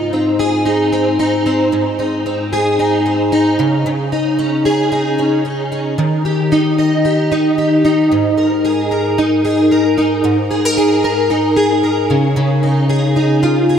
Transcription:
Already playing: G#2 D#4 G#4
0.13 C4
0.39 G#4
0.65 D#4
0.92 C4
1.19 D#4
1.46 C4
1.72 G#2
1.99 D#4
2.26 C4
2.53 G#4
2.79 D#4
3.06 C4
3.32 D#4
3.59 C#3
3.86 C#3
4.12 D#4
4.39 C#4
4.65 G#4
4.92 D#4
5.19 C#4
5.45 D#4
5.72 C#4
5.98 D#3
6.25 G4
6.52 D#4
6.78 D#5
7.05 G4
7.32 D#4
7.58 G4
7.85 D#4
8.12 G#2
8.38 A#4
8.65 G#4
8.91 A#4
9.18 D#4
9.45 G#4
9.71 A#4
9.98 D#4
10.24 G#2
10.51 G#4
10.65 A#4
10.77 G#4
11.04 A#4
11.30 D#4
11.56 G#4
11.83 A#4
12.10 C#3
12.36 C#3
12.63 D#4
12.89 G#4
13.16 D#4
13.43 F4
13.69 G#4

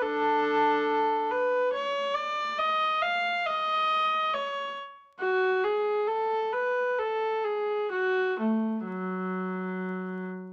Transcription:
0.02 D4 A4
1.31 B4
1.73 C#5
2.15 D5
2.59 D#5
3.02 F5
3.46 D#5
4.34 C#5
5.20 F#4
5.64 G#4
6.07 A4
6.53 B4
6.99 A4
7.44 G#4
7.91 F#4
8.39 A3
8.86 F#3

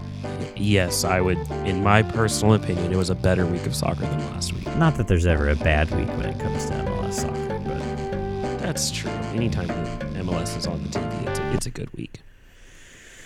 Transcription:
Already playing: G1
0.23 B3 D4 G4, high conga, short guiro
0.40 high conga, short guiro
0.56 B1, long guiro
0.87 G1 B3 D4 G4 B4, high conga, short guiro
1.03 G4, short guiro
1.20 D2 A4, long guiro
1.35 A4
1.50 A3 D4 F4 G4, high conga, short guiro
1.67 high conga, short guiro
1.82 F2 F4, long guiro
2.00 F4
2.14 D2 A3 D4 F4, high conga, short guiro
2.30 D4, short guiro
2.45 G1, long guiro
2.76 B3 D4 G4, high conga, short guiro
2.93 short guiro
3.09 B1, long guiro
3.39 G1 B3 D4 G4, high conga, short guiro
3.56 short guiro
3.72 D2, long guiro
4.03 A3 D4 F4, high conga, short guiro
4.19 high conga, short guiro
4.35 F2, long guiro
4.66 D2 A3 D4 F4, high conga, short guiro
4.83 short guiro
5.28 G1 B3 D4 G4, high conga, long guiro
5.60 G1 B3 D4 G4, high conga, long guiro
5.91 G1 B3 D4 G4, high conga, long guiro
6.08 G1 B3 D4 G4, high conga, long guiro
6.23 G1 G4, cowbell, high conga, long guiro
6.39 D2 A4, high conga
6.54 B3 D4 G4, high conga, short guiro
6.71 G4, short guiro
6.86 G1 B4, cowbell, high conga, low conga, long guiro
7.03 G4
7.17 D2 B3 D4 G4, high conga, low timbale, short guiro
7.34 G4, short guiro
7.49 G1 A4, cowbell, high conga, low conga, long guiro
7.64 D2 G4, high conga
7.80 B3 D4 G4, high conga, short guiro
7.97 G4, short guiro
8.12 G1, cowbell, high conga, low conga, long guiro
8.43 C2 B3 D4 G4, high conga, low conga, short guiro
8.60 short guiro
8.75 D2, cowbell, high conga, long guiro
8.91 A1, high conga
9.06 A3 D4 F4, high conga, short guiro
9.22 high conga, short guiro
9.38 D2, cowbell, high conga, low conga, long guiro
9.69 A1 A3 D4 F4, high conga, low timbale, short guiro
9.85 short guiro
10.00 D2, cowbell, high conga, low conga, long guiro
10.16 A1, high conga
10.31 A3 D4 F4, high conga, short guiro
10.47 short guiro
10.64 D2, cowbell, high conga, low conga, long guiro
10.95 A1 A3 D4 F4, high conga, low conga, low timbale, short guiro
11.11 short guiro
11.27 G1 D4 G4, cowbell, high conga, long guiro
11.42 D2

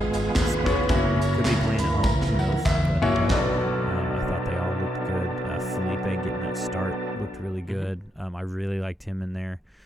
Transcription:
Already playing: G#1 G#3 B3 F4 G#4
0.13 closed hi-hat, tambourine
0.35 D#2 F4 G#4 B4, kick, snare, clap, closed hi-hat, tambourine
0.65 F1 B3 C#4 F4 G#4 C#5, kick, closed hi-hat, tambourine
0.89 F#1 A#3 C#4 E4 F#4 A#4 B4, kick, closed hi-hat, tambourine
0.97 C#5
1.22 closed hi-hat, tambourine
1.45 C#2, snare, clap, closed hi-hat, tambourine
1.62 snare
1.79 D2 E3 A#3 C#4 B5, closed hi-hat, tambourine
2.03 C#2 A#5, kick, snare, tambourine
2.21 snare
2.39 F#5, tambourine
2.52 high tom
2.65 E2 E5, kick, clap, mid tom, tambourine
3.02 A#1 A#3 C#4 E4 F#4 C#5, floor tom, tambourine
3.16 floor tom
3.28 B1 F#3 B3 D4 F#4 A4 D5, kick, snare, clap

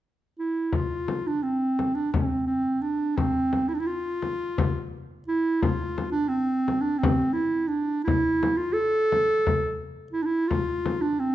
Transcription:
0.39 E4
0.72 F4, frame drum
1.08 frame drum
1.27 D4
1.43 C4
1.79 frame drum
1.95 D4
2.12 C4, frame drum
2.46 C4
2.81 D4
3.16 C4, frame drum
3.53 frame drum
3.68 E4
3.74 D4
3.79 E4
3.86 F4
4.22 frame drum
4.58 frame drum
5.28 E4
5.62 F4, frame drum
5.98 frame drum
6.12 D4
6.28 C4
6.68 frame drum
6.81 D4
6.98 C4
7.03 frame drum
7.33 E4
7.68 D4
8.04 E4, frame drum
8.43 frame drum
8.57 F4
8.73 A4
9.12 frame drum
9.47 frame drum
10.12 E4
10.22 D4 E4
10.47 F4, frame drum
10.86 frame drum
11.01 D4
11.19 C4

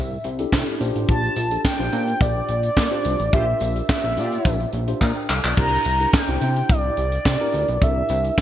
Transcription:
Already playing: C2 E5
0.24 C2, closed hi-hat
0.39 D4 E4 G4 A4, closed hi-hat
0.52 C3, kick, snare, clap, tambourine
0.67 closed hi-hat
0.80 A#1 D4 F4 G4 C5, closed hi-hat, tambourine
0.96 A1, closed hi-hat
1.08 A#1 A5, kick, closed hi-hat
1.23 closed hi-hat
1.36 A#1, closed hi-hat, tambourine
1.51 D4 F4 G4 A4, closed hi-hat
1.65 G5, kick, snare, clap, tambourine
1.79 A#1 D4 F4 G4 C5
1.93 A#2, closed hi-hat, tambourine
2.07 closed hi-hat
2.21 A#1 D5, kick, closed hi-hat, tambourine
2.48 A#1, closed hi-hat
2.63 closed hi-hat
2.77 A#2, kick, snare, clap, tambourine
2.91 D4 F4 G4 C5, closed hi-hat
3.04 C2, closed hi-hat, tambourine
3.20 A1, closed hi-hat
3.33 A#1 D4 F4 G4 A#4 C5 E5, kick, closed hi-hat
3.60 A#1, closed hi-hat, tambourine
3.76 closed hi-hat
3.89 E5, kick, snare, clap, tambourine
4.04 A#1, closed hi-hat
4.17 A#2 F4 G4 D5, closed hi-hat, tambourine
4.32 closed hi-hat
4.45 A#1, kick, closed hi-hat, tambourine
4.60 closed hi-hat
4.73 A#1, closed hi-hat
4.88 D4 F4 G4 C5, closed hi-hat
5.01 A#2 D5 A#5, kick, clap, tambourine
5.16 A#4 G5
5.29 C2 A4 F5, clap, tambourine
5.44 B1 F4 D5, clap
5.57 C2 D4 E4 G4 A#4 A#5, kick, crash
5.72 closed hi-hat
5.85 C2, closed hi-hat, tambourine
6.00 D4 E4 G4 A#4, closed hi-hat
6.13 G5, kick, snare, clap, tambourine
6.28 C2 D4 E4 G4 C5
6.41 C3, closed hi-hat, tambourine
6.56 closed hi-hat
6.69 C2 D5, kick, closed hi-hat, tambourine
6.97 C2, closed hi-hat, tambourine
7.12 closed hi-hat
7.25 C3, kick, snare, clap, tambourine
7.40 D4 E4 G4 A#4
7.53 D2, closed hi-hat, tambourine
7.68 B1, closed hi-hat
7.81 C2 D4 E4 G4 A4 E5, kick, closed hi-hat
7.88 A#4
8.09 C2, closed hi-hat, tambourine
8.25 closed hi-hat
8.38 kick, snare, tambourine

